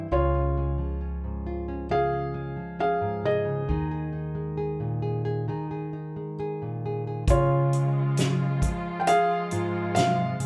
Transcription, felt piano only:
0.12 1.86 F4 medium
0.12 1.96 C#5 medium
1.91 2.76 G#4 medium
1.91 2.79 F5 medium
2.80 3.22 G#4 medium
2.80 3.26 F5 medium
3.25 6.35 G#4 soft
3.25 6.35 D#5 medium
7.30 9.04 F4 medium
7.30 8.97 C#5 medium
9.00 9.07 G5 medium
9.07 10.46 G#4 medium
9.07 9.93 F5 medium
9.95 10.46 F5 medium

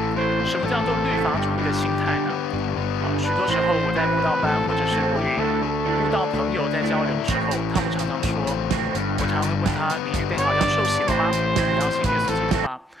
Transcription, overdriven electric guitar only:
0.00 0.88 A2 medium
0.00 0.15 E3 medium
0.16 1.35 E3 medium
0.40 0.86 C4 medium
0.63 1.09 A3 medium
0.87 1.35 C4 medium
1.10 1.35 A3 medium
1.34 1.57 G2 medium
1.58 2.77 G2 medium
1.81 2.04 D3 medium
2.06 3.25 D3 medium
2.30 2.76 B3 medium
2.53 2.99 G3 medium
2.77 3.48 B3 medium
3.01 3.48 G3 medium
3.24 3.48 D4 medium
3.48 4.67 A2 medium
3.72 3.95 E3 medium
3.95 5.38 E3 medium
4.20 4.67 C4 medium
4.44 4.91 A3 medium
4.68 5.39 C4 medium
4.92 5.62 A3 medium
5.15 5.42 E4 medium
5.39 5.85 D3 medium
5.62 6.33 A3 medium
5.86 7.05 D3 medium
6.10 6.57 D4 medium
6.34 6.80 A3 medium
6.58 7.29 D4 medium
6.82 7.29 A3 medium
7.05 7.29 E4 medium
7.29 8.48 A2 medium
7.53 7.75 E3 medium
7.76 8.95 E3 medium
8.00 8.47 C4 medium
8.24 8.71 A3 medium
8.48 8.95 C4 medium
8.73 8.96 A3 medium
8.96 9.18 G2 medium
9.19 10.38 G2 medium
9.44 9.67 D3 medium
9.68 10.86 D3 medium
9.91 10.37 B3 medium
10.15 10.61 G3 medium
10.38 11.09 B3 medium
10.62 11.09 G3 medium
10.86 11.10 D4 medium
11.10 12.28 A2 medium
11.34 11.56 E3 medium
11.57 12.66 E3 medium
11.81 12.26 C4 medium
12.05 12.51 A3 medium
12.28 12.66 C4 medium
12.52 12.66 A3 medium

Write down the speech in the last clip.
什么叫做律法主义的心态呢？啊，许多时候我在慕道班，或者是我与慕道朋友在交流的时候，他们常常说，我常常会问他：你预备好要受洗了吗？你要信耶稣基督吗？